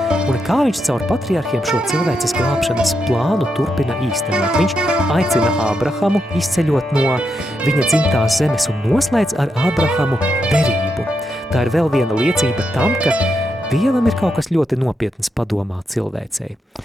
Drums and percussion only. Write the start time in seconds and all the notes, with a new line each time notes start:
0.10 tabla tin, tabla ge
0.56 tabla te
0.67 tabla te
0.78 tabla ke
0.89 tabla te
1.00 tabla tin, tabla ge
1.45 tabla na
1.90 tabla te
2.02 tabla te
2.13 tabla ke
2.24 tabla te
2.36 tabla na, tabla ge
2.58 tabla te
2.80 tabla tin, tabla ge
3.24 tabla na
3.46 tabla na
3.68 tabla tin, tabla ge
3.90 tabla na
4.12 tabla na
4.33 tabla na
4.44 tabla na
4.55 tabla na, tabla ge
4.77 tabla na
4.88 tabla na
4.99 tabla na, tabla ge
5.21 tabla na
5.32 tabla na
5.42 tabla tin, tabla ge
5.86 tabla na
6.31 tabla tin, tabla ge
6.74 tabla na
6.96 tabla na
7.18 tabla te
7.29 tabla te
7.40 tabla ke
7.51 tabla te
7.62 tabla te
7.73 tabla te
7.84 tabla ke
7.94 tabla te
8.05 tabla tin, tabla ge
8.49 tabla na
8.91 tabla tin, tabla ge
9.13 tabla na
9.35 tabla te
9.56 tabla te
9.78 tabla na, tabla ge
10.00 tabla te
10.21 tabla na, tabla ge
10.43 tabla ge
10.64 tabla tin, tabla ge
11.07 tabla na
11.50 tabla tin, tabla ge
11.93 tabla na
12.35 tabla na, tabla ge
12.57 tabla ge
12.78 tabla na, tabla ge
12.99 tabla te
13.20 tabla tin, tabla ge
13.63 tabla na
14.06 tabla tin, tabla ge
14.26 tabla na